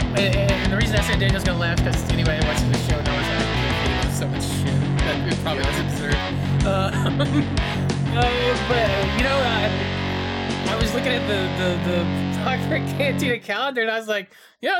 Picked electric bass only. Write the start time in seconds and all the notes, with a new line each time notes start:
0.01 E1
0.17 E1
0.33 E1
0.49 B1
0.65 E1
0.81 E1
0.97 E2
1.13 E1
1.29 E1
1.46 E1
1.78 E1
1.93 E1
2.10 E1
2.26 E1
2.42 E1
2.58 E1
2.73 E1
2.90 E1
3.06 B1
3.21 A1
3.54 B1
3.70 A1
3.86 B1
4.02 F#1
4.34 F#1
4.50 F#1
4.67 F#1
4.82 F#1
4.99 F#1
5.15 F#1
5.31 F#1
5.48 F#1
5.64 C#2
5.80 F#1
5.97 F#1
6.12 F#2
6.29 F#1
6.45 F#1
6.61 F#1
6.93 F#1
7.10 F#1
7.25 F#1
7.42 F#1
7.57 F#1
7.73 F#1
7.90 F#1
8.06 F#1
8.22 C#2
8.38 C2
8.70 C#2
8.86 C2
9.02 C#2
9.19 F#1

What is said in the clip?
and, and the reason I said Daniel's gonna laugh is because anyway, I watches the show knows I give Halo so much shit that it probably Yep. doesn't deserve. Uh, uh, but uh, you know, I, I was looking at the the the Clockwork Cantina calendar, and I was like, know,